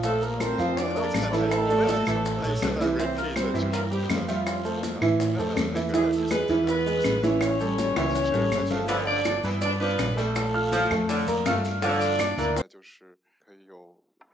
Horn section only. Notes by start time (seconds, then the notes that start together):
0.04 A3 A4
0.22 A#3 A#4
0.41 C4 C5
0.78 D4 D5
1.33 A3 A4
2.99 C4 C5
3.18 A#3 A#4
3.37 C4 C5
3.74 A#3 A#4
3.91 G3 G4
4.10 F3 F4
4.29 F3 F4
5.95 G#3 G#4
6.14 A3 A4
6.32 B3 B4
6.69 B3 B4
7.24 C#4 C#5
8.70 A3 A4
8.88 B3 B4
9.06 D4 D5
9.61 D4 D5
9.80 B3 B4
10.16 A3 A4
11.84 D4 D5
12.57 C4 C5